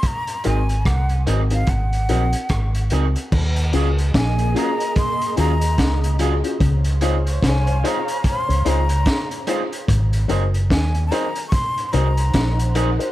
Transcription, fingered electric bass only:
X:1
M:4/4
L:1/16
Q:"Swing 16ths" 1/4=73
K:Ebdor
V:1 name="Fingered electric bass" clef=bass
z2 A,,,2 C,,2 A,,,2 A,,,2 B,,, z A,,,2 D,, z | E,,2 D,,2 B,,,2 z4 E,,2 D,,3 z | D,,4 C,,2 z3 D,, D,,2 z4 | A,,,2 G,,,2 E,,2 z4 C,,2 B,,,3 z |]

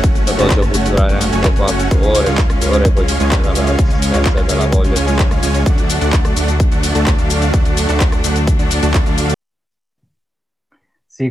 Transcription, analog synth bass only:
X:1
M:4/4
L:1/16
Q:1/4=128
K:C#phr
V:1 name="Analog synth bass" clef=bass
F,,,3 F,,,3 F,,,3 F,,,2 F,,,2 F,,,3 | C,,3 C,,3 C,,3 C,,2 C,,2 C,,3 | C,,3 C,,3 C,,3 C,, C,,3 C,, C,,2 | D,,3 D,,3 D,,3 D,,2 D,,2 D,,3 |
D,,3 D,,3 D,,3 D,,2 D,,2 D,,3 |]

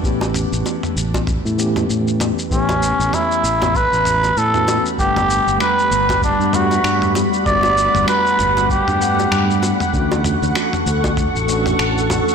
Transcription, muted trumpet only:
X:1
M:4/4
L:1/16
Q:"Swing 16ths" 1/4=97
K:Amix
V:1 name="Muted trumpet"
z16 | C4 E4 B4 A3 z | G4 B4 D2 F4 z2 | d4 B4 G6 z2 |
z16 |]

